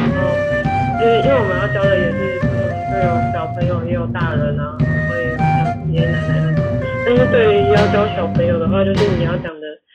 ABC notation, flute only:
X:1
M:4/4
L:1/8
Q:1/4=101
K:Cm
V:1 name="Flute"
d2 g f e2 d c | d f3 z4 | e2 g f e2 d c | d f3 z4 |]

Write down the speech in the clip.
然后。就是因为我们要教的也是不同，就有小朋友也有大人啊，然后也有像爷爷奶奶那种。但是对于要教小朋友的话，就是你要讲的